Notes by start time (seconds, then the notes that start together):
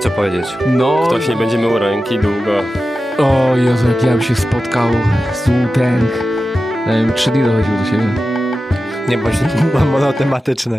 0.06 A2 E3 C#4 G4 D5, bodhran
0.22 E5 F#5
0.38 A2 F#5
0.43 E3 C#4 G4, bodhran
0.48 E5
0.59 A2 E3 C#4 G4 D5, bodhran
0.75 E5
0.79 C#5, bodhran
0.96 E3 C#4 G4 B4, bodhran
1.14 A2 E3 D4 F#4 A4
1.31 C#5 E5
1.36 C#5
1.51 A2 E3 D4 F#4
1.69 A2 E3 D4 F#4 D5
2.02 F#4 B4 E5
2.06 E3 B3 D4
2.21 A2 F#3 A3 D4 E4, bodhran
2.40 E4 F#4
2.44 E4
2.59 A2 F#3 A3 D4, bodhran
2.75 A2 F#3 A3 D4, bodhran
2.80 D4
2.95 C#4 C#5, bodhran
3.12 F#3 A3 D4, bodhran
3.29 A2 E3 C#4 E4 C#5, bodhran
3.43 C#5
3.48 E4 B4
3.52 B3
3.66 A2 E3 C#4 E4, bodhran
3.84 A2 E3 A3 C#4 E4 A4, bodhran
4.04 bodhran
4.19 B3 C#4 E4, bodhran
4.23 E3
4.36 G2 D3 D4 E4, bodhran
4.40 B3 D4
4.51 F#4
4.58 E4
4.76 G2 D3 B3 D4, bodhran
4.89 B3 D4 F#4, bodhran
4.93 G2 D3
5.12 C#4 C#5, bodhran
5.26 D4 E4, bodhran
5.31 D3 B3
5.46 A2 E3 C#4 E4 C#5, bodhran
5.65 B3 B4
5.83 A2 E3 C#4 E4, bodhran
5.98 A3 C#4 E4 A4, bodhran
6.02 A2 E3
6.21 bodhran
6.37 E3 C#4 E4, bodhran
6.54 A2 F#3 A3 D4 F#4, bodhran
6.71 E4 A4
6.92 A2 F#3 A3 D4, bodhran
7.05 E4
7.09 A2 F#3 A3 B3 D4 B4, bodhran
7.25 G3 A3, bodhran
7.30 A4
7.45 F#3 A3 B3 D4, bodhran
7.59 B2 D4 E4, bodhran
7.63 F#3 B3 D4
7.99 B2 F#3 B3 D4 E4, bodhran
8.16 B2 F#3 B3 D4 F#4, bodhran
8.36 bodhran
8.53 F#3 B3 D4, bodhran
8.70 A2 G3 C#4 D4 E4, bodhran
8.91 E4
9.05 A2 G3 E4 F#4, bodhran
9.09 C#4 E4
9.21 E4 F#4
9.26 A2 G3 C#4 D4, bodhran
9.45 C#4 C#5, bodhran
9.61 G3 B3 C#4 E4 B4, bodhran
9.75 A2 F#3 A3 C#4 A4, bodhran
9.80 D4 E4
9.98 C#4 C#5
10.15 A2 F#3 D4 E4, bodhran
10.29 E4